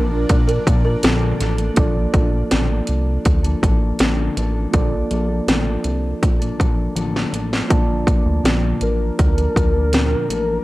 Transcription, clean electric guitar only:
0.00 0.10 F3 medium
0.00 0.11 A#3 medium
0.00 0.10 D4 medium
0.00 0.12 A4 medium
0.11 0.64 F3 medium
0.11 0.65 A#3 medium
0.11 0.66 D4 medium
0.65 0.84 F3 medium
0.65 0.85 A#3 medium
0.65 0.84 D4 medium
0.65 0.82 A4 medium
0.84 1.02 F3 medium
0.84 1.03 A#3 medium
0.84 1.03 D4 medium
0.84 1.03 A4 medium
1.02 1.40 A#2 medium
1.02 1.40 D3 loud
1.02 1.38 F3 loud
1.02 1.39 A#3 loud
1.02 1.41 D4 loud
1.02 1.41 A4 loud
1.39 1.58 F3 medium
1.39 1.59 A#3 medium
1.39 1.58 D4 medium
1.39 1.57 A4 medium
1.58 1.77 F3 soft
1.58 1.78 A#3 medium
1.58 1.78 D4 medium
1.58 1.77 A4 medium
1.77 1.96 A#2 medium
1.77 1.96 D3 medium
1.77 1.96 F3 medium
1.77 1.97 A#3 loud
1.77 1.95 D4 loud
1.77 1.94 A4 medium
1.95 2.14 A#3 soft
1.95 2.15 D4 soft
1.95 2.14 A4 soft
1.99 2.12 F3 soft
2.13 2.33 F3 medium
2.13 2.33 A#3 medium
2.13 2.32 D4 medium
2.13 2.30 A4 medium
2.32 2.50 F3 soft
2.32 2.51 A#3 soft
2.32 2.51 D4 medium
2.32 2.51 A4 medium
2.50 2.69 A#2 medium
2.50 2.70 D3 medium
2.50 2.70 F3 medium
2.50 2.70 A#3 medium
2.50 2.69 D4 medium
2.50 2.67 A4 medium
2.69 3.47 F3 soft
2.69 3.45 A#3 soft
2.69 3.44 D4 soft
2.69 3.43 A4 medium
3.43 3.60 F3 medium
3.43 3.62 A#3 medium
3.43 3.63 D4 medium
3.43 3.62 A4 medium
3.61 3.99 F3 medium
3.61 3.99 A#3 medium
3.61 4.00 D4 medium
3.61 4.00 A4 medium
3.99 4.37 D3 loud
3.99 4.35 F3 medium
3.99 4.36 A#3 medium
3.99 4.37 D4 loud
3.99 4.37 A4 loud
4.36 4.55 F3 medium
4.36 4.55 A#3 medium
4.36 4.55 D4 medium
4.36 4.53 A4 medium
4.54 4.73 F3 soft
4.54 4.74 A#3 soft
4.54 4.74 D4 medium
4.54 4.73 A4 medium
4.73 4.92 A#2 medium
4.73 4.92 D3 medium
4.73 4.93 F3 loud
4.73 4.93 A#3 medium
4.73 4.92 D4 loud
4.73 4.91 A4 medium
4.92 5.09 F3 soft
4.92 5.10 A#3 soft
4.92 5.11 D4 soft
4.92 5.11 A4 medium
5.10 5.29 F3 medium
5.10 5.29 A#3 medium
5.10 5.29 D4 medium
5.10 5.27 A4 medium
5.28 5.47 F3 soft
5.28 5.48 A#3 soft
5.28 5.48 D4 soft
5.28 5.47 A4 medium
5.47 5.66 A#2 medium
5.47 5.66 D3 medium
5.47 5.67 F3 medium
5.47 5.67 A#3 medium
5.47 5.65 D4 medium
5.47 5.64 A4 medium
5.65 6.43 F3 soft
5.65 6.42 A#3 soft
5.65 6.41 D4 soft
5.65 6.39 A4 medium
6.39 6.56 F3 soft
6.39 6.58 A#3 medium
6.39 6.59 D4 medium
6.39 6.58 A4 medium
6.57 6.94 F3 medium
6.57 6.95 A#3 medium
6.57 6.95 D4 medium
6.57 6.95 A4 medium
6.95 7.33 D3 medium
6.95 7.31 F3 medium
6.95 7.32 A#3 loud
6.95 7.33 D4 medium
6.95 7.33 A4 loud
7.32 7.51 F3 medium
7.32 7.52 A#3 medium
7.32 7.51 D4 medium
7.32 7.49 A4 medium
7.50 7.69 F3 soft
7.50 7.69 A#3 soft
7.50 7.70 D4 soft
7.50 7.69 A4 medium
7.69 8.06 A#2 medium
7.69 8.07 D3 medium
7.69 8.05 F3 medium
7.69 8.07 A#3 loud
7.69 8.08 D4 medium
7.69 8.08 A4 medium
8.06 8.43 F3 medium
8.06 8.44 A#3 medium
8.06 8.44 D4 medium
8.06 8.45 A4 medium
8.43 8.81 A#2 medium
8.43 8.81 D3 medium
8.43 8.79 F3 medium
8.43 8.80 A#3 medium
8.43 8.82 D4 medium
8.43 8.82 A4 medium
8.80 9.36 F3 medium
8.80 9.37 A#3 medium
8.80 9.36 D4 medium
9.36 9.53 F3 soft
9.36 9.54 A#3 soft
9.36 9.55 D4 soft
9.36 9.55 A4 medium
9.54 9.73 F3 soft
9.54 9.74 A#3 medium
9.54 9.73 D4 medium
9.54 9.72 A4 medium
9.73 9.92 F3 soft
9.73 9.92 A#3 medium
9.73 9.93 D4 soft
9.73 9.92 A4 medium
9.92 10.29 A#2 medium
9.92 10.29 D3 medium
9.92 10.27 F3 medium
9.92 10.28 A#3 medium
9.92 10.30 D4 loud
10.28 10.47 F3 medium
10.28 10.48 A#3 medium
10.28 10.47 D4 medium
10.28 10.45 A4 medium
10.46 10.63 F3 soft
10.46 10.63 A#3 soft
10.46 10.63 D4 soft
10.46 10.63 A4 medium

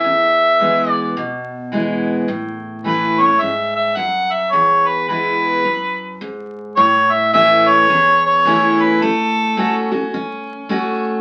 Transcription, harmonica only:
0.00 0.91 E5 loud
0.91 1.46 D5 loud
2.85 3.21 B4 medium
3.20 3.42 C#5 medium
3.40 3.75 E5 medium
3.75 3.97 E5 medium
3.96 4.32 F#5 loud
4.31 4.53 E5 medium
4.52 4.88 C#5 medium
4.87 5.08 B4 medium
5.09 6.17 B4 medium
6.76 7.13 C#5 loud
7.12 7.33 E5 loud
7.33 7.70 E5 loud
7.68 8.24 C#5 loud
8.25 8.83 C#5 loud
8.82 9.03 B4 medium
9.02 9.92 A4 medium

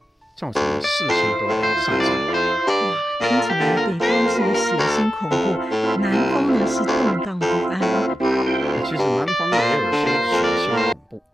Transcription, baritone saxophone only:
0.56 0.78 D2 loud
1.09 1.31 F2 medium
1.49 1.71 A2 medium
1.74 1.81 D2 soft
1.89 2.30 C2 medium
2.29 2.50 F2 medium
2.67 2.89 G2 loud
3.20 3.42 A#2 medium
3.60 3.81 D3 medium
3.87 3.93 G2 soft
4.00 4.40 F2 medium
4.38 4.60 G2 medium
4.79 5.00 D2 loud
5.31 5.53 F2 medium
5.71 5.92 A2 medium
5.97 6.03 D2 soft
6.10 6.51 C2 medium
6.49 6.71 D2 medium
6.87 7.10 D2 loud
7.41 7.63 F2 medium
7.81 8.03 A2 medium
8.08 8.14 D2 soft
8.21 8.61 C2 medium
8.60 8.82 D2 medium
8.99 9.21 G2 loud
9.52 9.74 A#2 medium
9.92 10.14 D3 medium
10.19 10.25 G2 soft
10.31 10.72 F2 medium
10.71 10.93 A2 medium

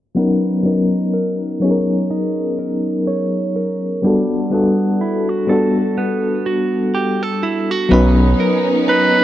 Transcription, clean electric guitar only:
0.17 4.04 B3 medium
0.65 2.09 D#4 medium
1.14 2.58 A#4 medium
1.62 3.06 C#5 medium
2.10 4.15 D#4 medium
2.59 3.55 A#4 medium
3.07 4.15 C#5 medium
3.56 4.15 A#4 medium
4.04 7.91 G3 medium
4.53 5.97 B3 medium
5.01 5.29 E4 medium
5.29 6.45 F#4 soft
5.49 6.94 A4 medium
5.98 7.91 B3 medium
6.46 7.43 F#4 medium
6.95 7.23 G4 medium
7.23 8.03 A4 medium
7.43 7.71 E4 medium
7.71 8.03 F#4 soft
7.91 9.24 B3 medium
8.40 9.24 A#4 medium
8.88 9.24 D#4 medium

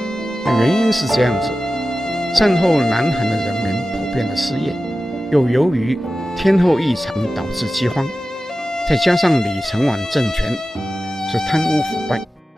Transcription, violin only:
0.00 0.49 C5 medium
0.48 1.12 E5 medium
1.10 5.44 F5 medium
6.05 6.67 A4 medium
6.65 6.94 A#4 medium
6.94 7.27 D5 medium
7.25 8.51 C5 medium
8.50 9.65 F5 medium
9.64 10.78 E5 medium
10.76 12.25 G5 medium

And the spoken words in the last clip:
那原因是这样子：战后南韩的人民普遍的失业，又由于天候异常导致饥荒，再加上李承晚政权是贪污腐败，